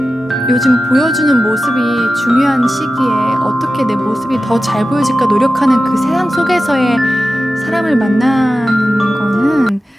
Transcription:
Already playing: nylon-string guitar F2 C3 A3 C4, ambient pad F2 C3 A3
0.28 ambient pad A#2 F3 D4, nylon-string guitar A#2, glockenspiel G6
0.63 nylon-string guitar F3, glockenspiel F6
0.95 nylon-string guitar D4, glockenspiel G6
1.28 nylon-string guitar F4, glockenspiel F6
1.63 nylon-string guitar D4, glockenspiel D6
1.97 nylon-string guitar F3, glockenspiel F6
2.29 ambient pad C3 G3 E4, nylon-string guitar C3, glockenspiel E6
2.63 nylon-string guitar G3, glockenspiel D6
2.98 nylon-string guitar C4, glockenspiel C6
3.32 nylon-string guitar E4
3.66 nylon-string guitar C4
3.99 nylon-string guitar G3
4.33 ambient pad A2 C4, nylon-string guitar A2
4.67 nylon-string guitar E3, glockenspiel D6
5.01 nylon-string guitar C4, glockenspiel C6
5.35 nylon-string guitar E4
5.68 nylon-string guitar C4, glockenspiel E6
6.02 nylon-string guitar E3
6.32 ambient pad F2 C3 A3, nylon-string guitar F2, glockenspiel F6
6.68 nylon-string guitar C3
6.98 nylon-string guitar A3, glockenspiel A6
7.34 nylon-string guitar C4
7.67 nylon-string guitar A3
8.00 nylon-string guitar C3
8.32 ambient pad D2 A2 F3, nylon-string guitar D3
8.67 nylon-string guitar A3, glockenspiel F6
9.00 nylon-string guitar D4, glockenspiel D6
9.34 nylon-string guitar F4

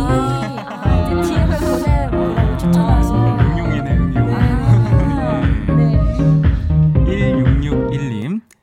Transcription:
0.09 analog synth bass C3, synth pluck A#3 C4 D#4 G4 A#4, analog synth lead C5, open hi-hat, tambourine, shaker
0.22 closed hi-hat, tambourine, shaker
0.85 analog synth bass F2, synth pluck G#3 C4 D#4 F4 G#4, analog synth lead D#5, kick, tambourine, shaker
0.98 synth pluck G#3 C4 D#4 F4 G#4, closed hi-hat, shaker
1.10 analog synth bass F3, analog synth lead F5, open hi-hat, shaker
1.23 synth pluck G#3 C4 D#4 F4 G#4, closed hi-hat, tambourine, shaker
1.36 analog synth bass F2, kick, clap, tambourine, shaker
1.49 closed hi-hat, shaker
1.61 analog synth bass F3, synth pluck G#3 C4 D#4 F4 G#4, analog synth lead D#5, open hi-hat, tambourine, shaker
1.75 closed hi-hat, shaker
1.87 analog synth bass C2, analog synth lead F5, kick, tambourine, shaker
2.00 closed hi-hat, tambourine, shaker
2.12 analog synth bass F3, synth pluck G#3 C4 D#4 F4 G#4, analog synth lead D#5, open hi-hat, tambourine, shaker
2.25 closed hi-hat, tambourine, shaker
2.38 analog synth bass F2, kick, clap, tambourine, shaker
2.51 closed hi-hat, shaker
2.63 analog synth bass F3, open hi-hat, tambourine, shaker
2.76 closed hi-hat, shaker
2.88 analog synth bass A#1, synth pluck G#3 A#3 D4 F4 G#4, analog synth lead D5, kick, tambourine, shaker
3.01 synth pluck G#3 A#3 D4 F4 G#4, closed hi-hat, shaker
3.14 analog synth bass A#2, analog synth lead D5, open hi-hat, shaker
3.26 synth pluck G#3 A#3 D4 F4 G#4, closed hi-hat, shaker
3.39 analog synth bass A#1, kick, clap, tambourine, shaker
3.52 closed hi-hat, shaker
3.65 analog synth bass A#2, synth pluck G#3 A#3 D4 F4 A#4, analog synth lead F5, open hi-hat, tambourine, shaker
3.78 closed hi-hat, tambourine, shaker
3.90 analog synth bass F2, analog synth lead D5, kick, tambourine, shaker
4.03 closed hi-hat, tambourine, shaker
4.15 analog synth bass A#2, synth pluck G#3 A#3 D4 F4 G4, analog synth lead F5, open hi-hat, tambourine, shaker
4.28 closed hi-hat, tambourine, shaker
4.41 analog synth bass A#1, kick, clap, tambourine, shaker
4.54 closed hi-hat, shaker
4.66 analog synth bass A#2, open hi-hat, tambourine, shaker
4.79 closed hi-hat, tambourine, shaker
4.92 analog synth bass D#2, synth pluck G3 A#3 C#4 D#4 G4, analog synth lead C#5, kick, tambourine, shaker
5.04 synth pluck G3 A#3 C#4 D#4 A#4, closed hi-hat, shaker
5.17 analog synth bass D#3, analog synth lead D#5, open hi-hat, shaker
5.30 synth pluck G3 A#3 C#4 D#4 F4, closed hi-hat, tambourine, shaker
5.43 analog synth bass D#2, kick, clap, tambourine, shaker
5.56 closed hi-hat, shaker
5.68 analog synth bass D#3, synth pluck G3 A#3 C#4 D#4 G4, analog synth lead C#5, open hi-hat, tambourine, shaker
5.81 closed hi-hat, tambourine, shaker
5.93 analog synth bass A#1, analog synth lead D#5, kick, tambourine, shaker
6.06 closed hi-hat, tambourine, shaker
6.19 analog synth bass D#3, synth pluck G3 A#3 C#4 D#4 G4, analog synth lead C#5, open hi-hat, tambourine, shaker
6.32 closed hi-hat, shaker
6.44 analog synth bass D#2, kick, clap, tambourine, shaker
6.57 closed hi-hat, shaker
6.70 analog synth bass D#3, open hi-hat, tambourine, shaker
6.83 closed hi-hat, tambourine, shaker
6.95 analog synth bass C2, synth pluck G3 A#3 C4 D#4 G4, analog synth lead C5, kick, tambourine, shaker
7.08 synth pluck G3 A#3 C4 D#4 G4, closed hi-hat, shaker
7.21 analog synth bass C3, analog synth lead C5, open hi-hat, shaker
7.33 synth pluck G3 A#3 C4 D#4 G4, closed hi-hat, tambourine, shaker
7.46 analog synth bass C2, kick, clap, tambourine, shaker
7.59 closed hi-hat, shaker
7.71 analog synth bass C3, synth pluck G3 A#3 C4 D#4 A#4, analog synth lead A#4, open hi-hat, tambourine, shaker
7.84 closed hi-hat, tambourine, shaker

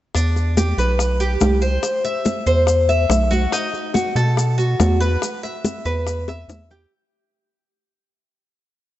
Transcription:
0.15 analog synth bass E2, cuban tres D4, high bongo, high conga, maracas
0.36 high bongo, high conga, maracas
0.57 cuban tres G4, high bongo, high conga, maracas
0.78 analog synth bass B1, cuban tres B4, high bongo, high conga, maracas
0.99 high bongo, high conga, maracas
1.20 cuban tres G4, high conga, maracas
1.41 analog synth bass C2, high bongo, low bongo, high conga, maracas
1.61 cuban tres C5, high bongo, maracas
1.83 high bongo, high conga, maracas
2.04 cuban tres E5, high bongo, high conga, maracas
2.25 high bongo, high conga, maracas
2.46 analog synth bass E2, cuban tres C5, high bongo, maracas
2.67 high bongo, high conga, maracas
2.89 cuban tres E5, high conga, maracas
3.10 analog synth bass B1, high bongo, low bongo, high conga, maracas
3.31 cuban tres F#4, high bongo, high conga, maracas
3.52 cuban tres D#4, high bongo, high conga, maracas
3.74 high bongo, high conga, maracas
3.94 cuban tres F#4, high bongo, high conga, maracas
4.15 analog synth bass B2, cuban tres A4, high bongo, high conga, maracas
4.37 high bongo, high conga, maracas
4.58 cuban tres F#4, high conga, maracas
4.80 analog synth bass E2, high bongo, low bongo, high conga, maracas
5.00 cuban tres B4, high bongo, maracas
5.22 high bongo, high conga, maracas
5.43 cuban tres E5, high bongo, high conga, maracas
5.65 high bongo, high conga, maracas
5.85 analog synth bass E2, cuban tres B4, high bongo, maracas
6.07 high bongo, high conga, maracas
6.28 cuban tres E5, high bongo, high conga, maracas
6.48 analog synth bass E2, low bongo, high conga, maracas
6.71 cuban tres G4, low bongo, maracas

